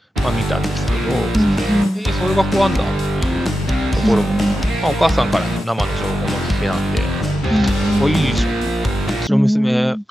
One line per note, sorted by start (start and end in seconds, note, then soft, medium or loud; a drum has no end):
0.16 0.84 G1 medium
0.16 0.86 G2 medium
0.16 0.87 D3 medium
0.16 0.87 G3 medium
0.16 kick medium
0.16 open hi-hat medium
0.41 open hi-hat medium
0.64 snare loud
0.64 open hi-hat medium
0.88 1.31 A#1 medium
0.88 1.34 A#2 medium
0.88 1.34 F3 medium
0.88 1.35 A#3 loud
0.88 kick medium
0.88 open hi-hat medium
1.11 open hi-hat medium
1.34 1.56 G1 loud
1.34 1.57 G2 medium
1.34 1.57 D3 medium
1.34 1.58 G3 medium
1.34 kick loud
1.34 open hi-hat medium
1.58 1.80 A#1 medium
1.58 1.80 A#2 medium
1.58 1.81 F3 loud
1.58 1.81 A#3 loud
1.58 snare loud
1.58 open hi-hat medium
1.81 muted picked electric bass stroke soft
1.81 muted overdriven electric guitar stroke medium
1.81 open hi-hat medium
2.05 2.48 G1 loud
2.05 2.51 G2 medium
2.05 2.51 D3 loud
2.05 2.52 G3 loud
2.05 kick medium
2.05 open hi-hat medium
2.28 open hi-hat medium
2.52 2.74 F1 loud
2.52 2.75 F2 medium
2.52 2.75 C3 medium
2.52 2.75 F3 loud
2.52 snare loud
2.52 open hi-hat medium
2.75 3.18 G1 medium
2.75 3.21 G2 medium
2.75 3.21 D3 medium
2.75 3.22 G3 loud
2.75 kick medium
2.75 open hi-hat soft
2.99 open hi-hat medium
3.22 3.44 F1 medium
3.22 3.44 F2 medium
3.22 3.45 C3 medium
3.22 3.45 F3 loud
3.22 kick loud
3.22 open hi-hat medium
3.45 3.67 G1 medium
3.45 3.64 G2 medium
3.45 3.64 D3 medium
3.45 snare loud
3.45 open hi-hat medium
3.67 3.91 C2 loud
3.67 3.91 C3 medium
3.67 3.91 G3 loud
3.67 3.91 C4 loud
3.67 kick loud
3.67 open hi-hat soft
3.92 4.58 G1 loud
3.92 4.61 G2 medium
3.92 4.62 D3 loud
3.92 4.63 G3 loud
3.92 kick loud
3.92 open hi-hat medium
4.16 open hi-hat medium
4.39 snare loud
4.39 open hi-hat medium
4.62 5.06 A#1 medium
4.62 5.08 A#2 medium
4.62 5.08 F3 medium
4.62 5.09 A#3 loud
4.62 kick loud
4.62 open hi-hat medium
4.86 open hi-hat medium
5.08 5.31 G1 loud
5.08 5.31 G2 medium
5.08 5.32 D3 medium
5.08 5.32 G3 medium
5.08 kick loud
5.08 open hi-hat medium
5.32 5.54 A#1 medium
5.32 5.55 A#2 medium
5.32 5.55 F3 medium
5.32 5.56 A#3 loud
5.32 snare loud
5.32 open hi-hat medium
5.55 muted overdriven electric guitar stroke medium
5.55 muted picked electric bass stroke soft
5.55 open hi-hat medium
5.79 6.23 G1 loud
5.79 6.24 G2 medium
5.79 6.25 D3 loud
5.79 6.26 G3 loud
5.79 kick loud
5.79 open hi-hat medium
6.04 open hi-hat medium
6.25 6.48 F1 medium
6.25 6.48 F2 medium
6.25 6.49 C3 medium
6.25 6.49 F3 loud
6.25 snare loud
6.25 open hi-hat medium
6.49 6.93 G1 medium
6.49 6.95 G2 medium
6.49 6.95 D3 medium
6.49 6.96 G3 medium
6.49 kick medium
6.49 open hi-hat soft
6.73 open hi-hat medium
6.95 7.18 F1 medium
6.95 7.18 F2 medium
6.95 7.19 C3 medium
6.95 7.19 F3 medium
6.95 kick loud
6.95 open hi-hat medium
7.19 7.41 G1 medium
7.19 7.39 G2 medium
7.19 7.39 D3 medium
7.19 snare medium
7.43 7.65 C2 medium
7.43 7.66 C3 medium
7.43 7.66 G3 medium
7.43 7.67 C4 medium
7.43 mid tom medium
7.56 floor tom medium
7.67 8.34 G1 medium
7.67 8.36 G2 medium
7.67 8.37 D3 medium
7.67 8.37 G3 medium
7.67 kick loud
7.67 open hi-hat medium
7.67 crash medium
7.92 open hi-hat medium
8.14 snare loud
8.14 open hi-hat medium
8.37 8.81 A#1 medium
8.37 8.83 A#2 medium
8.37 8.84 F3 medium
8.37 8.84 A#3 medium
8.37 kick medium
8.37 open hi-hat medium
8.61 open hi-hat medium
8.84 9.06 G1 medium
8.84 9.07 G2 medium
8.84 9.07 D3 loud
8.84 9.07 G3 medium
8.84 kick loud
8.84 open hi-hat medium
9.07 9.27 A#1 medium
9.07 9.27 A#2 medium
9.07 9.27 F3 medium
9.07 9.27 A#3 loud
9.07 snare loud
9.07 open hi-hat medium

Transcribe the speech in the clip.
まあ、見たんですけど、えーそういう学校あんだっていうところも、まあ、お母さんからの生の情報も聞けなんで、おいいじゃん。うちの娘、うん。